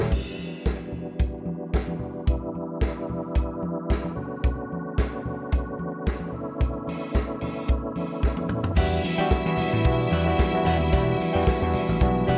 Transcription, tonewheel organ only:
0.10 E3 G3 B3 D4 F#4
2.28 E4
4.15 D3 A3 C#4 F#4
6.34 E4

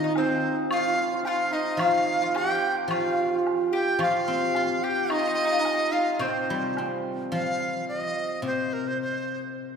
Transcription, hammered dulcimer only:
Already playing: C4 F4
0.03 D#4
0.16 C4
0.71 F4
0.79 F4
0.87 F4
0.94 F4
1.01 F4
1.07 F4
1.13 F4
1.23 F4
1.51 D#4
1.78 F4
2.21 F4
2.36 G4
2.90 F4
2.98 F4
3.06 F4
3.13 F4
3.20 F4
3.27 F4
3.33 F4
3.71 G4
4.01 F4
4.55 F4
4.81 G4
5.10 D#4
5.93 F4
6.22 C4

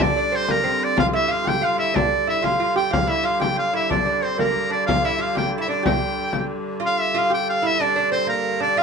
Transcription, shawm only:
0.03 D5
0.35 C5
0.51 A#4
0.84 D5
0.99 F5
1.15 E5
1.31 F5
1.48 G5
1.64 F5
1.79 E5
1.95 D5
2.29 E5
2.44 F5
2.77 G5
2.93 F5
3.09 E5
3.25 F5
3.41 G5
3.59 F5
3.76 E5
3.91 D5
4.24 C5
4.39 A#4
4.72 D5
4.87 F5
5.05 E5
5.21 F5
5.38 G5
5.61 E5
5.69 D5
5.86 G5
6.86 F5
7.00 E5
7.18 F5
7.34 G5
7.50 F5
7.66 E5
7.82 D5
8.12 C5
8.29 A#4
8.62 D5
8.78 F5

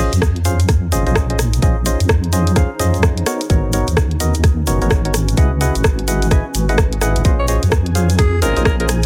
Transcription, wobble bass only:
0.13 F2
0.92 G#1
1.06 A#1
1.62 A#1
2.00 F2
2.80 F2
3.50 G#1
3.88 D#2
4.67 F#1
4.82 G#1
5.37 C#2
5.75 G#1
6.55 G#1
7.16 G#1
7.25 A#1
7.63 F2
8.42 G#1
8.57 A#1

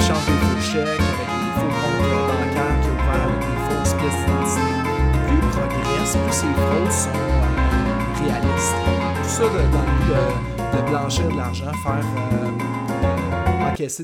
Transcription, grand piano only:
0.27 F4 A4 C5
0.41 F4 A4 C5
0.99 F4 A4 C5
1.27 F3 F4 G#4
1.42 F3 F4 G#4
1.56 C#3 C#4 C#5
1.85 F3 F4 G#4
1.99 C#3 C#4 C#5
2.28 C3 C4 C5
2.56 D#3 D#4 F4
2.85 D#3 D#4 F4
2.99 C3 C4 C5
3.13 C3 C4 C5
3.27 C#3 C#4 C#5
3.56 F3 F4 G#4
3.70 F3 F4 G#4
3.85 C#3 C#4 C#5
4.13 F3 F4 G#4
4.27 C#3 C#4 C#5
4.56 C3 C4 C5
4.85 D#3 D#4 F4
5.13 D#3 D#4 F4
5.27 C3 C4 C5
5.42 C3 C4 C5
5.56 C#3 C#4 C#5
5.85 F3 F4 G#4
5.99 F3 F4 G#4
6.14 C#3 C#4 C#5
6.42 F3 F4 G#4
6.57 C#3 C#4 C#5
6.86 C3 C4 C5
7.13 D#3 D#4 F4
7.43 D#3 D#4 F4
7.57 C3 C4 C5
7.72 C3 C4 C5
7.86 C#3 C#4 C#5
8.15 F3 F4 G#4
8.30 F3 F4 G#4
8.44 C#3 C#4 C#5
8.72 F3 F4 G#4
8.87 C#3 C#4 C#5
9.15 C3 C4 C5
9.44 D#3 D#4 F4
9.73 D#3 D#4 F4
9.86 C3 C4 C5
10.01 C3 C4 C5
10.15 C#3 C#4 C#5
10.59 F4 A#4 C#5 F5
10.72 C#3 G#3 C4 C#4 G#4 A#4 C#5
11.87 D#3 A3 C4
12.60 C#3 G#3 C4
12.89 F4 A#4 C#5 F5
13.03 C#4 G#4 A#4 C#5
13.17 C#3 G#3 C4
13.31 F4 A#4 C#5 F5
13.46 F#4 F#5
13.61 F4 A4 C5 F5

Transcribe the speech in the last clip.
change des faux chèques avec des faux comptes euh, bancaires qu'il a ouverts avec des fausses pièces d'identité. Mais plus il progresse, plus ses fraudes sont euh, euh, réalistes. Tout ça dans le but de, blanchir de l'argent, faire encaisser